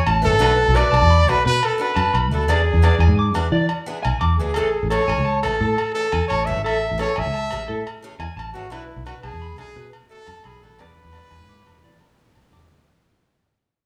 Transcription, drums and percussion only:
0.07 low agogo
0.42 low agogo
0.76 low agogo
0.94 low agogo
1.29 low agogo
1.63 low agogo
1.97 low agogo
2.15 low agogo
2.50 low agogo
2.84 low agogo
3.00 low agogo
3.35 low agogo
3.69 low agogo
4.05 low agogo
4.21 low agogo
4.54 low agogo
4.91 low agogo
5.09 low agogo
5.43 low agogo
5.78 low agogo
6.12 low agogo
6.30 low agogo
6.66 low agogo
6.99 low agogo
7.16 low agogo
7.51 low agogo
7.87 low agogo
8.20 low agogo
8.39 low agogo
8.72 low agogo
9.07 low agogo
9.23 low agogo
9.58 low agogo
9.93 low agogo
10.27 low agogo
10.44 low agogo
10.79 low agogo
11.13 low agogo
11.30 low agogo
11.67 low agogo
12.01 low agogo
12.35 low agogo
12.53 low agogo

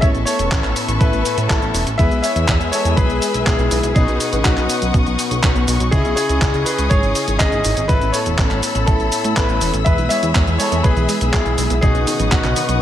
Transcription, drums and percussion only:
0.02 kick, closed hi-hat, cabasa
0.15 closed hi-hat, cabasa
0.27 open hi-hat, cabasa
0.39 closed hi-hat, cabasa
0.52 kick, clap, closed hi-hat, cabasa
0.64 clap, closed hi-hat, cabasa
0.76 open hi-hat, cabasa
0.89 closed hi-hat, cabasa
1.01 kick, closed hi-hat, cabasa
1.13 closed hi-hat, cabasa
1.25 open hi-hat, cabasa
1.38 closed hi-hat, cabasa
1.50 kick, clap, closed hi-hat, cabasa
1.62 closed hi-hat, cabasa
1.74 open hi-hat, cabasa
1.87 closed hi-hat, cabasa
1.99 kick, closed hi-hat, cabasa
2.11 closed hi-hat, cabasa
2.24 open hi-hat, cabasa
2.36 closed hi-hat, cabasa
2.48 kick, clap, closed hi-hat, cabasa
2.61 closed hi-hat, cabasa
2.73 open hi-hat, cabasa
2.85 closed hi-hat, cabasa
2.97 kick, closed hi-hat, cabasa
3.10 closed hi-hat, cabasa
3.22 open hi-hat, cabasa
3.34 closed hi-hat, cabasa
3.47 kick, clap, closed hi-hat, cabasa
3.59 closed hi-hat, cabasa
3.71 open hi-hat, cabasa
3.83 closed hi-hat, cabasa
3.96 kick, closed hi-hat, cabasa
4.08 closed hi-hat, cabasa
4.20 open hi-hat, cabasa
4.33 closed hi-hat, cabasa
4.45 kick, clap, closed hi-hat, cabasa
4.57 clap, closed hi-hat, cabasa
4.70 open hi-hat, cabasa
4.82 closed hi-hat, cabasa
4.94 kick, closed hi-hat, cabasa
5.06 closed hi-hat, cabasa
5.19 open hi-hat, cabasa
5.31 closed hi-hat, cabasa
5.43 kick, clap, closed hi-hat, cabasa
5.56 closed hi-hat, cabasa
5.68 open hi-hat, cabasa
5.80 closed hi-hat, cabasa
5.92 kick, closed hi-hat, cabasa
6.05 closed hi-hat, cabasa
6.17 open hi-hat, cabasa
6.29 closed hi-hat, cabasa
6.42 kick, clap, closed hi-hat, cabasa
6.54 closed hi-hat, cabasa
6.66 open hi-hat, cabasa
6.79 closed hi-hat, cabasa
6.91 kick, closed hi-hat, cabasa
7.03 closed hi-hat, cabasa
7.15 open hi-hat, cabasa
7.28 closed hi-hat, cabasa
7.40 kick, clap, closed hi-hat, cabasa
7.52 closed hi-hat, cabasa
7.65 open hi-hat, cabasa
7.77 closed hi-hat, cabasa
7.89 kick, closed hi-hat, cabasa
8.01 closed hi-hat, cabasa
8.14 open hi-hat, cabasa
8.26 closed hi-hat, cabasa
8.38 kick, clap, closed hi-hat, cabasa
8.51 clap, closed hi-hat, cabasa
8.63 open hi-hat, cabasa
8.75 closed hi-hat, cabasa
8.88 kick, closed hi-hat, cabasa
9.00 closed hi-hat, cabasa
9.12 open hi-hat, cabasa
9.24 closed hi-hat, cabasa
9.37 kick, clap, closed hi-hat, cabasa
9.49 closed hi-hat, cabasa
9.61 open hi-hat, cabasa
9.74 closed hi-hat, cabasa
9.86 kick, closed hi-hat, cabasa
9.98 closed hi-hat, cabasa
10.10 open hi-hat, cabasa
10.23 closed hi-hat, cabasa
10.35 kick, clap, closed hi-hat, cabasa
10.47 closed hi-hat, cabasa
10.60 open hi-hat, cabasa
10.72 closed hi-hat, cabasa
10.84 kick, closed hi-hat, cabasa
10.97 closed hi-hat, cabasa
11.09 open hi-hat, cabasa
11.21 closed hi-hat, cabasa
11.33 kick, clap, closed hi-hat, cabasa
11.46 closed hi-hat, cabasa
11.58 open hi-hat, cabasa
11.70 closed hi-hat, cabasa
11.83 kick, closed hi-hat, cabasa
11.95 closed hi-hat, cabasa
12.07 open hi-hat, cabasa
12.20 closed hi-hat, cabasa
12.32 kick, clap, closed hi-hat, cabasa
12.44 clap, closed hi-hat, cabasa
12.56 open hi-hat, cabasa
12.69 closed hi-hat, cabasa

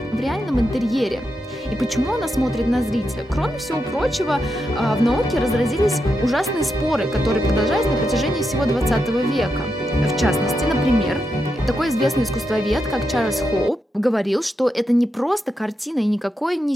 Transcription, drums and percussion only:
0.13 taiko low-mid
0.54 taiko
1.23 taiko
1.37 taiko low-mid
1.65 taiko
2.06 taiko low-mid
2.33 taiko
2.61 taiko
2.75 taiko low-mid
2.89 taiko low-mid
3.30 taiko
3.99 taiko
4.12 taiko low-mid
4.40 taiko
4.81 taiko low-mid
5.09 taiko
5.36 taiko
5.50 taiko low-mid
5.64 taiko low-mid
6.05 taiko
6.73 taiko
6.87 taiko low-mid
7.15 taiko
7.57 taiko low-mid
7.84 taiko
8.12 taiko
8.26 taiko low-mid
8.40 taiko low-mid
8.81 taiko
9.50 taiko
9.64 taiko low-mid
9.92 taiko
10.33 taiko low-mid
10.61 taiko
10.89 taiko
11.03 taiko low-mid
11.17 taiko low-mid
11.59 taiko
12.28 taiko
12.42 taiko low-mid
12.70 taiko
13.12 taiko low-mid
13.40 taiko

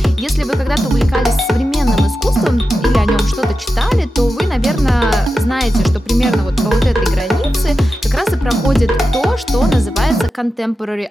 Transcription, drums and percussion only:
0.04 kick, tambourine
0.18 claves
0.29 closed hi-hat, tambourine
0.43 tambourine
0.53 kick, cross-stick, tambourine
0.77 closed hi-hat, mid tom, tambourine, claves
0.91 tambourine
1.01 kick, tambourine
1.15 cross-stick
1.25 cross-stick, closed hi-hat, tambourine, percussion blips
1.39 tambourine, claves
1.50 kick, cross-stick, tambourine
1.74 closed hi-hat, tambourine
1.87 mid tom, tambourine
1.98 kick, tambourine, claves
2.22 closed hi-hat, tambourine
2.36 mid tom, tambourine
2.46 kick, cross-stick, tambourine
2.60 claves
2.70 closed hi-hat, mid tom, tambourine
2.84 cross-stick, tambourine
2.95 kick, tambourine
3.08 cross-stick
3.19 cross-stick, closed hi-hat, tambourine, claves
3.33 tambourine
3.43 kick, cross-stick, percussion blips
3.67 closed hi-hat, tambourine
3.81 tambourine, claves
3.91 kick, tambourine
4.16 closed hi-hat, tambourine
4.30 tambourine
4.40 kick, cross-stick, tambourine, claves
4.64 closed hi-hat, mid tom, tambourine
4.78 tambourine
4.88 kick, tambourine
5.02 cross-stick, claves
5.12 cross-stick, closed hi-hat, tambourine, percussion blips
5.26 tambourine
5.37 kick, cross-stick, tambourine
5.61 closed hi-hat, tambourine, claves
5.75 mid tom, tambourine
5.85 kick, tambourine
6.09 closed hi-hat, tambourine
6.23 mid tom, tambourine, claves
6.33 kick, cross-stick
6.58 closed hi-hat, mid tom, tambourine
6.71 cross-stick, tambourine
6.82 kick, tambourine, claves
6.96 cross-stick
7.06 cross-stick, closed hi-hat, tambourine
7.20 tambourine
7.30 kick, cross-stick, tambourine, percussion blips
7.44 claves
7.54 closed hi-hat, tambourine
7.68 tambourine
7.79 kick, tambourine
7.92 claves
8.03 closed hi-hat, tambourine
8.17 tambourine
8.27 kick, cross-stick, tambourine
8.51 closed hi-hat, mid tom, tambourine, claves
8.65 tambourine
8.75 kick, tambourine
8.89 cross-stick
8.99 cross-stick, closed hi-hat, tambourine, percussion blips
9.13 tambourine, claves
9.23 kick, cross-stick, tambourine
9.48 closed hi-hat, tambourine
9.62 mid tom, tambourine
9.72 kick, tambourine, claves
9.96 closed hi-hat, tambourine
10.10 mid tom, tambourine
10.20 kick, cross-stick, tambourine

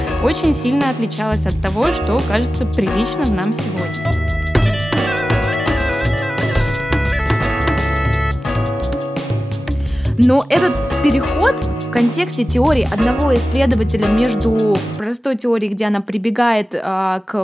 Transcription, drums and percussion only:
0.09 kick, cabasa
0.30 cabasa
0.45 mid tom, cabasa
0.64 cabasa
0.81 snare, cabasa
1.16 cabasa
1.34 cabasa
1.49 kick, mid tom, cabasa
1.67 snare, cabasa
1.85 cabasa
2.04 cabasa
2.19 snare, cabasa
2.38 cabasa
2.54 mid tom, cabasa
2.73 cabasa
2.88 kick, cabasa
3.08 cabasa
3.25 cabasa
3.43 cabasa
3.59 snare, mid tom, cabasa
3.77 snare
3.94 cabasa
4.12 cabasa
4.28 kick, cabasa
4.46 cabasa
4.62 mid tom, cabasa
4.81 cabasa
4.98 snare, cabasa
5.16 cabasa
5.34 cabasa
5.52 cabasa
5.68 kick, cabasa
5.87 cabasa
6.04 cabasa
6.22 cabasa
6.38 snare, mid tom, cabasa
6.74 cabasa
6.92 cabasa
7.07 kick, cabasa
7.26 snare, cabasa
7.43 mid tom, cabasa
7.61 cabasa
7.78 snare, cabasa
7.96 cabasa
8.13 cabasa
8.31 cabasa
8.47 kick, mid tom, cabasa
8.66 cabasa
8.83 cabasa
9.01 cabasa
9.16 snare, cabasa
9.52 mid tom, cabasa
9.71 cabasa
9.86 kick, cabasa
10.05 cabasa
10.22 cabasa
10.40 cabasa
10.57 snare, mid tom, cabasa
10.75 cabasa
10.92 cabasa
11.10 cabasa
11.25 kick, cabasa
11.45 cabasa
11.62 mid tom, cabasa
11.81 cabasa
11.97 snare, cabasa
12.32 cabasa
12.50 cabasa
12.65 kick, mid tom, cabasa
12.85 snare, cabasa
13.02 cabasa
13.20 cabasa
13.36 snare, cabasa
13.55 cabasa
13.71 mid tom, cabasa
13.89 cabasa
14.05 kick, cabasa
14.24 cabasa
14.41 cabasa
14.59 cabasa
14.75 snare, mid tom, cabasa
14.94 cabasa

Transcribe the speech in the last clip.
очень сильно отличалось от того, что кажется приличным нам сегодня. Но этот переход контексте теории одного исследователя между простой теорией, где она прибегает а, к